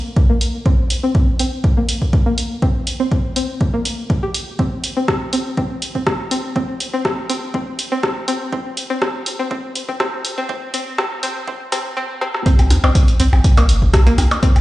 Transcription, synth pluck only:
0.30 0.35 A#3 medium
0.66 0.72 C4 medium
1.03 1.12 C4 medium
1.40 1.49 C4 medium
1.77 1.80 A#3 medium
2.26 2.32 A#3 medium
2.62 2.69 C4 medium
3.00 3.08 C4 medium
3.36 3.46 C4 medium
3.74 3.77 A#3 medium
4.23 4.26 G4 medium
4.59 4.65 C4 medium
4.97 5.05 C4 medium
5.33 5.37 C4 medium
5.57 5.64 C4 medium
5.95 6.04 C4 medium
6.31 6.35 C4 medium
6.56 6.62 C4 medium
6.93 7.02 C4 medium
7.29 7.33 C4 medium
7.54 7.61 C4 medium
7.92 8.00 C4 medium
8.28 8.32 C4 medium
8.53 8.59 C4 medium
8.90 8.99 C4 medium
9.02 9.08 C4 medium
9.39 9.48 C4 medium
9.51 9.57 C4 medium
9.89 9.97 C4 medium
10.00 10.06 C4 medium
10.38 10.46 C4 medium
10.49 10.56 C4 medium
10.74 10.80 C4 medium
10.98 11.05 C4 medium
11.23 11.29 C4 medium
11.47 11.54 C4 medium
11.72 11.79 C4 medium
11.97 12.03 C4 medium
12.21 12.28 C4 medium
12.46 12.52 C4 medium
12.84 12.92 C4 medium
13.20 13.24 C4 medium
13.57 13.61 A#3 medium
14.07 14.12 A#3 medium
14.43 14.49 C4 medium

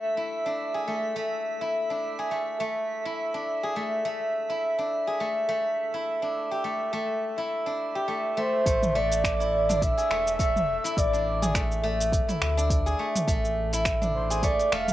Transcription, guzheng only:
0.00 0.80 A3 medium
0.00 0.45 D4 medium
0.00 0.17 E4 medium
0.00 0.80 G4 medium
0.17 1.61 E4 medium
0.46 1.90 D4 medium
0.74 0.94 G#4 medium
0.88 1.15 A3 medium
1.16 2.25 A3 medium
1.61 3.05 E4 medium
1.90 3.34 D4 medium
2.19 2.37 G#4 medium
2.31 2.60 A3 medium
2.60 3.69 A3 medium
3.05 4.49 E4 medium
3.34 4.78 D4 medium
3.63 3.82 G#4 medium
3.76 4.04 A3 medium
4.05 5.13 A3 medium
4.49 5.93 E4 medium
4.78 6.22 D4 medium
5.07 5.26 G#4 medium
5.20 5.48 A3 medium
5.49 6.64 A3 medium
5.94 7.37 E4 medium
6.22 7.66 D4 medium
6.51 7.95 G4 medium
6.64 6.92 A3 medium
6.93 8.07 A3 medium
7.38 9.40 E4 medium
7.66 9.69 D4 medium
7.95 10.03 G4 medium
8.08 8.37 A3 medium
8.37 8.66 A3 medium
8.66 8.95 A3 medium
8.95 10.03 A3 loud
9.40 10.84 E4 medium
9.69 11.13 D4 medium
9.97 10.16 G#4 medium
10.10 10.39 A3 medium
10.39 11.48 A3 medium
10.84 12.28 E4 medium
11.13 12.57 D4 medium
11.42 11.61 G#4 medium
11.55 11.83 A3 medium
11.83 12.92 A3 loud
12.28 13.73 E4 medium
12.57 14.01 D4 medium
12.86 13.05 G#4 medium
12.99 13.27 A3 medium
13.28 14.37 A3 loud
13.73 14.92 E4 medium
14.02 14.92 D4 medium
14.31 14.49 G#4 medium
14.43 14.72 A3 medium
14.72 14.92 A3 loud

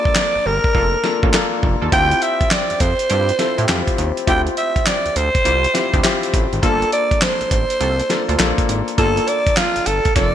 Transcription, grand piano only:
0.00 1.04 A#3 medium
0.00 1.04 D4 medium
0.00 1.04 F4 medium
0.00 1.05 A4 medium
1.04 1.30 A#3 medium
1.04 1.30 D4 medium
1.04 1.30 F4 medium
1.04 1.30 A4 medium
1.33 1.85 A#3 medium
1.33 1.85 D4 medium
1.33 1.85 F4 medium
1.33 1.86 A4 medium
1.92 2.93 C4 medium
1.92 2.93 E4 medium
1.92 2.93 F4 medium
1.92 2.93 G4 medium
3.39 3.65 C4 medium
3.39 3.65 E4 medium
3.39 3.65 F4 medium
3.39 3.65 A4 medium
3.68 4.20 C4 medium
3.68 4.20 E4 medium
3.68 4.20 F4 medium
3.68 4.21 G4 medium
4.27 5.28 C4 medium
4.27 5.28 E4 medium
4.27 5.28 F4 medium
4.27 5.28 G4 medium
5.74 6.00 C4 medium
5.74 6.00 E4 medium
5.74 6.00 F4 medium
5.74 6.01 G4 medium
6.03 6.55 C4 medium
6.03 6.56 E4 medium
6.03 6.56 F4 medium
6.03 6.56 G4 loud
6.62 7.63 A#3 medium
6.62 7.63 D4 medium
6.62 7.63 F4 medium
6.62 7.63 A4 medium
8.09 8.35 A#3 medium
8.09 8.36 D4 medium
8.09 8.36 F4 medium
8.09 8.36 A4 medium
8.39 8.91 A#3 medium
8.39 8.91 D4 medium
8.39 8.91 F4 medium
8.39 8.91 A4 medium
8.97 9.98 A#3 medium
8.97 9.98 D4 medium
8.97 9.99 F4 medium
8.97 9.99 A4 medium

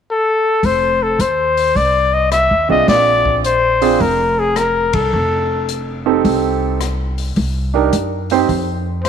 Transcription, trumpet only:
0.11 0.67 A4 medium
0.66 1.04 C5 loud
1.03 1.22 A4 medium
1.21 1.78 C5 medium
1.76 2.15 D5 loud
2.14 2.32 D#5 medium
2.32 2.67 E5 medium
2.70 2.87 D#5 loud
2.89 3.41 D5 loud
3.45 4.03 C5 medium
4.01 4.41 A#4 medium
4.39 4.59 G#4 medium
4.57 4.96 A#4 medium
4.94 5.69 A4 medium
9.04 9.08 C5 medium

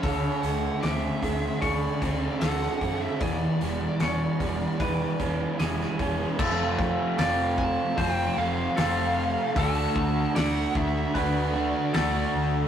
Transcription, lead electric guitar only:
0.00 0.39 C#5 loud
0.42 0.84 F#5 medium
0.81 1.60 E5 medium
1.61 2.37 D5 loud
2.40 3.02 F#5 medium
3.01 3.20 E5 medium
3.21 5.55 D5 medium
7.58 7.97 A5 loud
7.98 8.39 G5 loud
8.38 9.53 F5 loud
9.58 10.36 A5 loud
10.37 10.77 F#5 loud
10.77 11.17 E5 loud
11.17 12.31 D5 medium

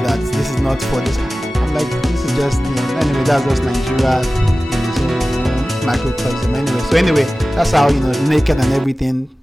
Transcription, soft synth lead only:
0.09 0.46 F#4 loud
0.58 1.45 E4 loud
1.55 1.73 F#4 loud
1.79 1.98 F#4 medium
2.04 2.41 E4 loud
2.53 3.40 C#4 loud
3.50 3.69 G4 loud
3.74 3.93 G4 medium
3.99 4.36 F#4 loud
4.48 5.35 E4 medium
5.45 5.64 C#5 loud
5.70 5.88 C#5 medium
5.94 6.31 B4 loud
6.43 7.31 A4 loud
7.40 7.59 A4 loud
7.65 7.83 A4 medium
7.89 8.26 F#4 loud
8.38 8.84 F#4 loud

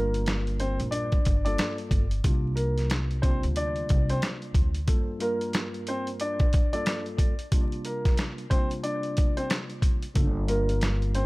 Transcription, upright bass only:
0.00 0.76 G1 loud
0.80 1.17 A#1 medium
1.27 1.53 G1 medium
1.91 2.18 G1 medium
2.24 3.40 C2 loud
3.44 3.81 D2 medium
3.90 4.17 C2 medium
4.55 4.88 D2 medium
10.16 11.26 G1 loud

